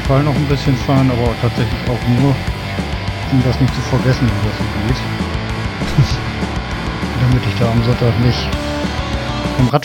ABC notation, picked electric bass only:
X:1
M:4/4
L:1/8
Q:1/4=198
K:Amix
V:1 name="Picked electric bass" clef=bass
A,,, A,,, E,, A,,, A,,, G,, E,,,2 | D,,, D,,, D,,, B,,, A,,,2 F,,,2 | G,,, G,,, D,, G,,, G,,, E,, D,,2 | D,,, D,,, D,,, B,,, A,,,2 D,,,2 |
A,,, A,,, E,, A,,, A,,, G,, C,,2 | D,,, D,,, D,,, B,,, A,,,2 D,,,2 | G,,, G,,, D,, G,,, G,,, E,, C,,2 | D,,,2 D,,, D,,, B,,,2 B,,, A,,, |]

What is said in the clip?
Fall noch ein bisschen fahren, aber tatsächlich auch nur, um das nicht zu vergessen, wie das so geht. Damit ich da am Sonntag nicht vom Rad